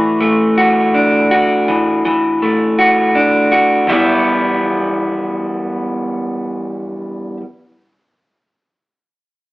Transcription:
0.00 1.67 E3 medium
0.00 3.85 E3 soft
0.00 3.85 A3 soft
0.00 3.85 F#4 soft
0.00 3.85 D5 soft
0.21 2.05 A3 soft
0.58 1.30 F#4 soft
0.94 2.78 D4 soft
1.31 2.77 F#4 soft
1.68 2.04 E3 soft
2.05 3.88 E3 soft
2.42 3.89 A3 soft
2.79 3.51 F#4 soft
3.15 3.89 D4 soft
3.52 3.89 F#4 soft
3.87 7.39 E2 medium
3.87 7.40 B2 soft
3.87 7.41 E3 medium
3.87 7.41 G3 medium
3.87 7.36 B3 soft
3.87 7.42 B3 medium
3.87 7.37 G4 soft
3.87 7.36 E5 soft
3.91 7.43 E4 medium

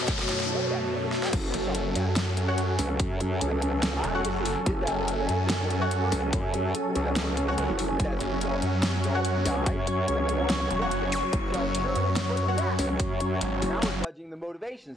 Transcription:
0.00 1.29 F#2 medium
0.00 1.30 B2 medium
0.00 1.29 A3 medium
0.00 0.50 F#4 medium
0.00 0.50 C#5 medium
0.00 0.50 A5 medium
0.00 riser medium
0.08 kick loud
0.08 snare loud
0.08 closed hi-hat medium
0.19 snare medium
0.29 snare loud
0.29 closed hi-hat medium
0.40 snare medium
1.12 snare medium
1.23 snare medium
1.33 1.52 F#1 medium
1.33 14.05 F#3 medium
1.33 14.05 C#4 medium
1.33 7.98 A4 loud
1.33 kick loud
1.33 closed hi-hat medium
1.33 crash loud
1.49 8.17 G#5 medium
1.54 1.94 F#1 loud
1.54 closed hi-hat medium
1.75 closed hi-hat medium
1.95 2.77 F#2 loud
1.95 closed hi-hat medium
2.16 snare loud
2.16 closed hi-hat medium
2.37 closed hi-hat medium
2.48 4.12 F#4 medium
2.48 4.12 C#5 medium
2.48 4.12 F#5 medium
2.58 closed hi-hat medium
2.79 2.98 C#2 loud
2.79 open hi-hat loud
3.00 3.40 F#2 medium
3.00 kick loud
3.00 closed hi-hat medium
3.20 closed hi-hat medium
3.41 4.02 C#2 loud
3.41 closed hi-hat medium
3.62 closed hi-hat medium
3.83 snare loud
3.83 closed hi-hat medium
4.04 4.23 E1 loud
4.04 closed hi-hat medium
4.15 5.79 F#4 medium
4.15 5.79 C#5 medium
4.15 5.79 F#5 medium
4.25 4.55 F#1 loud
4.25 closed hi-hat medium
4.45 open hi-hat medium
4.66 4.86 F#1 loud
4.66 kick loud
4.66 closed hi-hat medium
4.87 5.27 F#1 medium
4.87 closed hi-hat medium
5.08 closed hi-hat medium
5.29 6.11 F#2 loud
5.29 closed hi-hat medium
5.50 snare loud
5.50 closed hi-hat medium
5.70 closed hi-hat medium
5.81 7.45 F#4 medium
5.81 7.45 C#5 medium
5.81 7.45 F#5 medium
5.91 closed hi-hat medium
6.12 6.31 C#2 loud
6.12 open hi-hat medium
6.33 6.73 F#2 medium
6.33 kick loud
6.33 closed hi-hat medium
6.54 closed hi-hat medium
6.75 closed hi-hat medium
6.95 7.56 C#2 loud
6.95 closed hi-hat medium
7.16 snare loud
7.16 closed hi-hat medium
7.37 closed hi-hat medium
7.48 9.12 F#4 medium
7.48 9.12 C#5 medium
7.48 9.12 F#5 medium
7.58 7.67 C#2 medium
7.58 closed hi-hat medium
7.69 7.98 F#1 loud
7.79 open hi-hat medium
8.00 8.19 F#1 medium
8.00 14.05 C#5 loud
8.00 kick loud
8.00 closed hi-hat medium
8.15 14.05 C#6 medium
8.20 8.61 F#1 medium
8.20 closed hi-hat medium
8.41 closed hi-hat medium
8.62 9.44 F#2 loud
8.62 closed hi-hat medium
8.83 snare loud
8.83 closed hi-hat medium
9.04 closed hi-hat soft
9.15 10.79 F#4 medium
9.15 10.79 C#5 medium
9.15 10.79 F#5 medium
9.25 closed hi-hat medium
9.45 9.65 C#2 medium
9.45 open hi-hat medium
9.66 10.06 F#2 medium
9.66 kick loud
9.66 closed hi-hat medium
9.87 closed hi-hat medium
10.08 10.69 C#2 loud
10.08 closed hi-hat medium
10.29 closed hi-hat medium
10.50 snare loud
10.50 closed hi-hat medium
10.71 10.90 E1 loud
10.71 closed hi-hat soft
10.81 12.45 F#4 medium
10.81 12.45 C#5 medium
10.81 12.45 F#5 medium
10.91 11.21 F#1 medium
10.91 closed hi-hat medium
11.12 open hi-hat medium
11.12 zap medium
11.33 11.52 F#1 loud
11.33 kick loud
11.33 closed hi-hat medium
11.54 11.94 F#1 loud
11.54 closed hi-hat medium
11.75 closed hi-hat medium
11.95 12.77 F#2 loud
11.95 closed hi-hat medium
12.16 snare loud
12.16 closed hi-hat medium
12.37 closed hi-hat soft
12.48 14.03 F#4 medium
12.48 14.03 C#5 medium
12.48 14.03 F#5 medium
12.58 closed hi-hat medium
12.79 12.98 C#2 loud
12.79 open hi-hat medium
13.00 13.40 F#2 loud
13.00 kick loud
13.00 closed hi-hat medium
13.20 closed hi-hat medium
13.41 13.61 G#1 loud
13.41 closed hi-hat medium
13.62 13.81 F#1 loud
13.62 open hi-hat medium
13.83 14.05 F#1 loud
13.83 snare loud
13.83 closed hi-hat medium

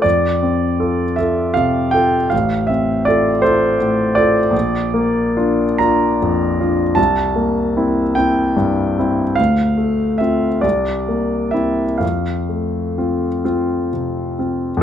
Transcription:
0.02 2.28 F2 soft
0.02 1.17 D5 medium
0.43 1.03 C4 soft
0.80 1.14 F4 soft
0.80 1.15 A4 soft
1.16 1.53 F4 soft
1.16 1.53 A4 soft
1.16 1.55 E5 soft
1.54 2.16 C3 soft
1.54 1.93 F5 medium
1.91 2.28 F4 soft
1.91 2.28 A4 soft
1.91 2.30 G5 medium
2.30 4.50 A1 soft
2.30 2.69 F5 medium
2.67 3.29 C4 soft
2.67 3.06 E5 medium
3.05 3.40 F4 soft
3.05 3.41 A4 soft
3.05 3.43 D5 medium
3.42 3.76 F4 soft
3.42 3.76 A4 soft
3.42 4.15 C5 medium
3.80 4.39 A2 soft
4.15 4.51 F4 soft
4.15 4.51 A4 soft
4.15 5.80 D5 medium
4.51 6.92 A#1 soft
4.94 5.63 A#3 soft
5.37 5.76 D4 soft
5.37 5.76 F4 soft
5.78 6.17 D4 soft
5.78 6.17 F4 soft
5.78 6.97 A#5 medium
6.22 6.83 F2 soft
6.60 6.94 D4 soft
6.60 6.95 F4 soft
6.95 9.34 C2 soft
6.95 8.16 A5 medium
7.36 8.01 A#3 soft
7.77 8.13 C4 soft
7.77 8.13 E4 soft
8.15 8.54 C4 soft
8.15 8.54 E4 soft
8.15 8.97 G5 medium
8.57 9.22 G2 soft
8.99 9.35 C4 soft
8.99 9.35 E4 soft
9.35 10.59 D2 soft
9.35 10.18 F5 medium
9.78 10.45 A3 soft
10.18 10.60 C4 soft
10.18 10.60 F4 soft
10.18 10.63 E5 medium
10.61 11.97 C2 soft
10.61 11.53 D5 medium
11.09 11.82 A#3 soft
11.51 11.97 C4 soft
11.51 11.97 E4 soft
11.51 12.00 E5 soft
11.98 14.76 F2 soft
11.98 13.44 F5 soft
12.49 13.26 A3 soft
12.98 13.41 C4 soft
12.98 13.41 F4 soft
13.45 13.88 C4 soft
13.45 13.89 F4 soft
13.93 14.68 C3 soft
14.39 14.80 C4 soft
14.39 14.80 F4 soft
14.77 14.82 F2 soft

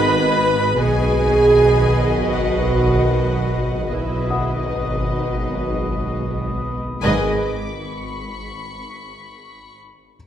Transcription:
0.00 0.75 G#1 medium
0.00 0.75 G#2 medium
0.00 0.62 B2 loud
0.00 0.62 D#3 medium
0.00 0.60 B3 loud
0.00 0.60 D#4 loud
0.00 0.75 B4 medium
0.00 0.80 B4 loud
0.00 0.75 D#5 medium
0.00 0.75 B5 medium
0.00 0.76 B5 loud
0.00 0.36 D#6 medium
0.00 0.37 G#6 medium
0.77 3.87 G#1 medium
0.77 3.87 B1 medium
0.77 3.87 B2 medium
0.77 3.87 D#3 medium
0.77 3.86 B3 medium
0.77 3.86 F#4 medium
0.77 2.36 G#4 loud
0.77 3.87 B4 medium
0.77 3.87 D#5 medium
0.77 2.35 G#5 loud
0.77 3.87 B5 medium
2.35 3.91 F#4 medium
2.35 3.91 F#5 medium
3.90 6.98 G#1 medium
3.90 6.79 B1 medium
3.90 6.66 B2 medium
3.90 6.78 B2 medium
3.90 6.66 F#3 medium
3.90 6.66 B3 medium
3.90 4.68 E4 medium
3.90 6.66 F#4 medium
3.90 6.78 B4 medium
3.90 6.99 B4 soft
3.90 6.78 D#5 medium
3.90 4.67 E5 medium
3.90 6.98 B5 soft
3.90 6.99 D#6 soft
4.30 6.60 F#5 soft
4.30 6.60 D#6 soft
4.68 6.25 D#4 medium
4.68 6.21 D#5 soft
7.01 7.46 G#1 medium
7.01 7.46 G#2 medium
7.01 7.38 G#2 medium
7.01 7.38 D#3 medium
7.01 7.37 B3 medium
7.01 7.38 G#4 medium
7.01 7.47 G#4 medium
7.01 7.46 B4 medium
7.01 7.47 B4 medium
7.01 7.46 D#5 medium
7.01 7.47 D#5 medium
7.01 7.46 G#5 medium
7.01 7.46 B5 medium
7.01 9.72 B5 medium
7.01 7.87 D6 medium
7.80 7.87 C#6 medium
7.87 8.15 C#6 medium

